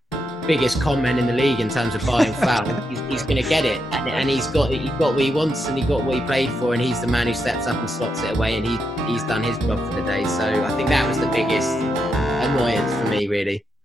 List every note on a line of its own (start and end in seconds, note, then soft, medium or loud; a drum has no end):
0.11 0.72 F3 medium
0.11 0.30 C4 soft
0.11 0.30 E4 soft
0.11 0.42 A4 medium
0.11 0.31 A4 medium
0.11 0.42 C5 medium
0.11 0.43 F5 medium
0.11 pandeiro medium
0.11 surdo medium
0.28 pandeiro soft
0.42 0.85 C4 soft
0.42 0.56 E4 soft
0.42 0.85 E4 soft
0.42 0.57 A4 soft
0.42 0.85 A4 medium
0.42 0.57 C5 soft
0.42 0.57 F5 soft
0.42 pandeiro medium
0.58 0.67 E4 medium
0.58 0.68 A4 medium
0.58 0.68 C5 medium
0.58 0.68 F5 medium
0.58 pandeiro medium
0.58 surdo soft
0.74 1.35 C3 medium
0.74 pandeiro medium
0.74 surdo medium
0.91 1.18 C4 medium
0.91 1.18 E4 medium
0.91 1.18 A4 medium
0.91 1.05 A4 soft
0.91 1.06 C5 soft
0.91 1.05 F5 soft
0.91 pandeiro soft
0.91 surdo soft
1.05 1.21 E4 medium
1.05 1.21 A4 medium
1.05 1.21 C5 medium
1.05 1.20 F5 medium
1.05 pandeiro medium
1.21 1.32 C4 medium
1.21 1.33 E4 medium
1.21 1.33 A4 medium
1.21 1.37 A4 soft
1.21 1.37 C5 soft
1.21 1.36 F5 soft
1.21 pandeiro medium
1.38 1.98 F3 medium
1.38 1.57 C4 soft
1.38 1.57 E4 medium
1.38 1.57 A4 medium
1.38 1.68 A4 medium
1.38 1.69 C5 medium
1.38 1.70 F5 medium
1.38 pandeiro medium
1.38 surdo soft
1.55 pandeiro soft
1.69 1.99 C4 soft
1.69 1.83 E4 soft
1.69 1.99 E4 soft
1.69 1.83 A4 soft
1.69 2.00 A4 medium
1.69 1.84 C5 soft
1.69 1.84 F5 soft
1.69 pandeiro medium
1.84 1.94 E4 medium
1.84 1.94 A4 medium
1.84 1.94 C5 medium
1.84 1.94 F5 medium
1.84 pandeiro medium
1.84 surdo soft
2.01 2.62 C3 medium
2.01 pandeiro medium
2.01 surdo medium
2.18 2.44 C4 medium
2.18 2.44 E4 medium
2.18 2.44 A4 medium
2.18 2.32 A4 soft
2.18 2.32 C5 soft
2.18 2.32 F5 soft
2.18 pandeiro soft
2.32 2.47 E4 soft
2.32 2.48 A4 soft
2.32 2.47 C5 soft
2.32 2.46 F5 soft
2.32 pandeiro medium
2.47 2.91 A#3 medium
2.47 2.91 D#4 medium
2.47 2.91 G4 medium
2.47 2.64 A4 soft
2.47 2.63 C5 medium
2.47 2.63 F5 medium
2.47 pandeiro medium
2.47 surdo soft
2.65 3.26 C3 medium
2.65 2.95 D#4 medium
2.65 2.95 A#4 medium
2.65 2.96 C5 medium
2.65 2.96 D#5 medium
2.65 pandeiro medium
2.65 surdo medium
2.82 pandeiro soft
2.96 3.39 A#3 soft
2.96 3.10 D#4 soft
2.96 3.39 D#4 medium
2.96 3.39 G4 medium
2.96 3.10 A#4 soft
2.96 3.10 C5 soft
2.96 3.11 D#5 soft
2.96 pandeiro medium
3.11 3.21 D#4 medium
3.11 3.21 A#4 medium
3.11 3.21 C5 medium
3.11 3.21 D#5 medium
3.11 pandeiro medium
3.11 surdo soft
3.28 3.88 G2 medium
3.28 pandeiro medium
3.28 surdo medium
3.44 3.71 A#3 medium
3.44 3.71 D#4 medium
3.44 3.71 G4 medium
3.44 3.58 A#4 soft
3.44 3.59 C5 soft
3.44 3.59 D#5 soft
3.44 pandeiro soft
3.44 surdo soft
3.59 3.74 D#4 medium
3.59 3.74 A#4 medium
3.59 3.74 C5 medium
3.59 3.73 D#5 medium
3.59 pandeiro medium
3.74 4.18 D#3 medium
3.74 4.18 A3 medium
3.74 4.18 C4 medium
3.74 3.90 A#4 soft
3.74 3.90 C5 soft
3.74 3.89 D#5 soft
3.74 pandeiro medium
3.91 4.52 F2 medium
3.91 4.21 F4 medium
3.91 4.22 A4 medium
3.91 4.22 C5 medium
3.91 4.23 D#5 medium
3.91 pandeiro medium
3.91 surdo soft
4.09 pandeiro soft
4.22 4.53 D#3 medium
4.22 4.53 A3 soft
4.22 4.53 C4 medium
4.22 4.36 F4 soft
4.22 4.37 A4 soft
4.22 4.37 C5 soft
4.22 4.37 D#5 soft
4.22 pandeiro medium
4.22 surdo soft
4.38 4.47 F4 medium
4.38 4.48 A4 medium
4.38 4.48 C5 medium
4.38 4.48 D#5 medium
4.38 pandeiro medium
4.38 surdo soft
4.55 5.15 C3 medium
4.55 pandeiro medium
4.55 surdo medium
4.72 4.98 D#3 medium
4.72 4.98 A3 medium
4.72 4.98 C4 medium
4.72 4.86 A4 soft
4.72 4.86 C5 soft
4.72 4.86 D#5 soft
4.72 pandeiro soft
4.86 5.01 F4 soft
4.86 5.01 A4 soft
4.86 5.01 C5 soft
4.86 5.00 D#5 medium
4.86 pandeiro medium
5.01 5.44 F3 medium
5.01 5.44 A3 medium
5.01 5.45 D4 medium
5.01 5.17 A4 medium
5.01 5.17 C5 medium
5.01 5.16 D#5 medium
5.01 pandeiro medium
5.01 surdo soft
5.18 5.78 A#2 medium
5.18 5.49 D5 medium
5.18 5.50 F5 medium
5.18 5.50 A#5 medium
5.18 pandeiro medium
5.18 surdo medium
5.35 pandeiro soft
5.49 5.92 F3 medium
5.49 5.92 A3 medium
5.49 5.92 D4 medium
5.49 5.63 A4 soft
5.49 5.64 D5 soft
5.49 5.64 F5 soft
5.49 5.64 A#5 soft
5.49 pandeiro medium
5.64 5.74 A4 medium
5.64 5.74 D5 medium
5.64 5.74 F5 medium
5.64 5.74 A#5 medium
5.64 pandeiro medium
5.64 surdo soft
5.82 6.42 F2 medium
5.82 pandeiro medium
5.82 surdo medium
5.98 6.40 F3 medium
5.98 6.40 A3 medium
5.98 6.40 D4 medium
5.98 6.12 D5 soft
5.98 6.12 F5 soft
5.98 6.12 A#5 soft
5.98 pandeiro soft
5.98 surdo soft
6.12 6.27 A4 medium
6.12 6.27 D5 medium
6.12 6.27 F5 medium
6.12 6.26 A#5 medium
6.12 pandeiro medium
6.27 6.43 D5 soft
6.27 6.43 F5 soft
6.27 6.43 A#5 soft
6.27 pandeiro medium
6.44 7.05 A#2 medium
6.44 6.71 F3 medium
6.44 6.71 A3 medium
6.44 6.71 D4 medium
6.44 6.75 D5 medium
6.44 6.76 F5 medium
6.44 6.76 A#5 medium
6.44 pandeiro medium
6.44 surdo medium
6.61 pandeiro soft
6.75 7.05 F3 medium
6.75 7.06 A3 soft
6.75 7.06 D4 medium
6.75 6.89 A4 soft
6.75 6.90 D5 soft
6.75 6.90 F5 soft
6.75 6.90 A#5 soft
6.75 pandeiro medium
6.90 7.00 A4 medium
6.90 7.00 D5 medium
6.90 7.01 F5 medium
6.90 7.01 A#5 medium
6.90 pandeiro medium
6.90 surdo soft
7.08 7.68 F2 medium
7.08 pandeiro medium
7.08 surdo medium
7.24 7.51 F3 medium
7.24 7.51 A3 medium
7.24 7.51 D4 medium
7.24 7.38 D5 soft
7.24 7.39 F5 soft
7.24 7.38 A#5 soft
7.24 pandeiro soft
7.39 7.54 A4 soft
7.39 7.54 D5 soft
7.39 7.53 F5 soft
7.39 7.52 A#5 soft
7.39 pandeiro medium
7.54 7.97 B3 medium
7.54 7.97 D4 medium
7.54 7.97 G4 medium
7.54 7.70 D5 medium
7.54 7.69 F5 medium
7.54 7.69 A#5 medium
7.54 pandeiro medium
7.54 surdo soft
7.71 8.31 E3 medium
7.71 8.01 D4 medium
7.71 8.01 G4 medium
7.71 8.02 B4 medium
7.71 8.02 E5 medium
7.71 pandeiro medium
7.71 surdo medium
7.87 pandeiro soft
8.01 8.44 B3 medium
8.01 8.16 D4 soft
8.01 8.44 D4 medium
8.01 8.45 G4 medium
8.01 8.16 G4 soft
8.01 8.17 B4 soft
8.01 8.17 E5 soft
8.01 pandeiro medium
8.17 8.27 D4 medium
8.17 8.27 G4 medium
8.17 8.27 B4 medium
8.17 8.27 E5 medium
8.17 pandeiro medium
8.17 surdo soft
8.34 8.94 B2 medium
8.34 pandeiro medium
8.34 surdo medium
8.50 8.77 B3 medium
8.50 8.77 D4 medium
8.50 8.77 G4 medium
8.50 8.64 G4 soft
8.50 8.65 B4 soft
8.50 8.65 E5 soft
8.50 pandeiro soft
8.50 surdo soft
8.65 8.80 D4 medium
8.65 8.80 G4 medium
8.65 8.79 B4 medium
8.65 8.78 E5 medium
8.65 pandeiro medium
8.79 9.23 C#4 medium
8.79 9.23 F4 medium
8.79 9.23 G4 medium
8.79 8.96 G4 soft
8.79 8.95 B4 soft
8.79 8.95 E5 soft
8.79 pandeiro medium
8.96 9.57 D#3 medium
8.96 9.26 D#4 medium
8.96 9.27 G4 medium
8.96 9.28 C#5 medium
8.96 9.28 D#5 medium
8.96 pandeiro medium
8.96 surdo soft
9.14 pandeiro soft
9.27 9.70 C#4 medium
9.27 9.41 D#4 soft
9.27 9.70 F4 medium
9.27 9.71 G4 medium
9.27 9.42 G4 soft
9.27 9.42 C#5 soft
9.27 9.43 D#5 medium
9.27 pandeiro medium
9.27 surdo soft
9.43 9.53 D#4 medium
9.43 9.53 G4 medium
9.43 9.53 C#5 medium
9.43 9.53 D#5 medium
9.43 pandeiro medium
9.43 surdo soft
9.60 10.20 A#2 medium
9.60 9.93 A#3 medium
9.60 pandeiro medium
9.60 surdo medium
9.76 10.03 C#4 medium
9.76 10.03 F4 medium
9.76 10.03 G4 medium
9.76 9.90 G4 soft
9.76 9.91 C#5 soft
9.76 9.91 D#5 soft
9.76 pandeiro soft
9.91 10.68 C4 medium
9.91 10.06 D#4 soft
9.91 10.05 G4 soft
9.91 10.05 C#5 soft
9.91 10.04 D#5 medium
9.91 pandeiro medium
10.05 10.49 C4 medium
10.05 10.49 E4 medium
10.05 10.22 G4 medium
10.05 10.49 A4 medium
10.05 10.21 C#5 medium
10.05 10.21 D#5 medium
10.05 pandeiro medium
10.05 surdo soft
10.23 10.70 F2 medium
10.23 10.83 F2 medium
10.23 10.53 A4 medium
10.23 10.54 C5 medium
10.23 10.54 F5 medium
10.23 pandeiro medium
10.23 shaker medium
10.23 surdo medium
10.41 pandeiro soft
10.41 tamborim medium
10.41 shaker soft
10.54 10.97 E3 medium
10.54 10.97 A3 medium
10.54 10.97 C4 medium
10.54 10.69 E4 soft
10.54 10.69 A4 soft
10.54 10.68 C5 soft
10.54 10.68 F5 soft
10.54 pandeiro medium
10.54 tamborim medium
10.54 shaker medium
10.69 10.83 C3 medium
10.69 11.18 D4 medium
10.69 11.01 A4 soft
10.69 11.00 C5 soft
10.69 11.00 F5 soft
10.69 pandeiro medium
10.69 shaker medium
10.69 surdo soft
10.87 11.34 C3 loud
10.87 11.47 C3 medium
10.87 pandeiro medium
10.87 tamborim medium
10.87 shaker medium
10.87 surdo medium
11.03 11.61 E3 medium
11.03 11.61 A3 medium
11.03 11.61 C4 medium
11.03 11.11 E4 medium
11.03 11.11 A4 medium
11.03 11.12 C5 medium
11.03 11.12 F5 medium
11.03 pandeiro soft
11.03 tamborim medium
11.03 shaker soft
11.03 surdo soft
11.16 11.31 E4 medium
11.16 11.81 E4 medium
11.16 11.31 A4 medium
11.16 11.31 C5 medium
11.16 11.30 F5 medium
11.16 pandeiro medium
11.31 11.46 F2 medium
11.31 11.48 A4 soft
11.31 11.47 C5 soft
11.31 11.47 F5 soft
11.31 pandeiro medium
11.31 tamborim medium
11.31 shaker medium
11.49 12.09 F2 medium
11.49 11.90 C3 loud
11.49 11.79 A4 medium
11.49 11.79 C5 medium
11.49 pandeiro medium
11.49 tamborim medium
11.49 shaker medium
11.49 surdo medium
11.66 pandeiro soft
11.66 shaker soft
11.79 12.23 E3 medium
11.79 12.23 A3 medium
11.79 12.13 C4 medium
11.79 12.23 C4 medium
11.79 11.93 E4 soft
11.79 11.94 A4 medium
11.79 11.94 C5 soft
11.79 11.95 F5 medium
11.79 pandeiro medium
11.95 12.09 F2 medium
11.95 12.05 E4 medium
11.95 12.05 A4 medium
11.95 12.05 C5 medium
11.95 12.05 F5 medium
11.95 pandeiro medium
11.95 tamborim medium
11.95 shaker medium
11.95 surdo soft
12.12 12.66 D2 medium
12.12 12.72 C3 medium
12.12 12.41 A3 medium
12.12 pandeiro medium
12.12 tamborim medium
12.12 shaker medium
12.12 surdo medium
12.28 12.55 E3 medium
12.28 12.55 A3 medium
12.28 12.55 C4 medium
12.28 12.42 A4 soft
12.28 12.43 C5 soft
12.28 12.43 F5 soft
12.28 pandeiro soft
12.28 shaker soft
12.42 13.18 A#3 medium
12.42 12.58 E4 medium
12.42 12.58 A4 medium
12.42 12.58 C5 medium
12.42 12.57 F5 medium
12.42 pandeiro medium
12.42 tamborim medium
12.58 13.01 G3 medium
12.58 13.01 A#3 medium
12.58 13.02 D#4 medium
12.58 12.74 A4 soft
12.58 12.74 C5 soft
12.58 12.73 F5 soft
12.58 pandeiro medium
12.58 tamborim medium
12.58 shaker medium
12.58 surdo soft
12.75 13.19 C2 medium
12.75 13.19 C3 soft
12.75 13.04 D#4 medium
12.75 13.05 A#4 medium
12.75 13.06 C5 medium
12.75 13.06 D#5 medium
12.75 pandeiro medium
12.75 shaker medium
12.75 surdo medium
12.92 pandeiro soft
12.92 tamborim medium
12.92 shaker soft
13.05 13.19 G3 medium
13.05 13.19 A#3 medium
13.05 13.19 D#4 soft
13.05 13.19 D#4 medium
13.05 13.19 A#4 soft
13.05 13.19 C5 medium
13.05 13.19 D#5 soft
13.05 pandeiro medium
13.05 tamborim medium
13.05 shaker medium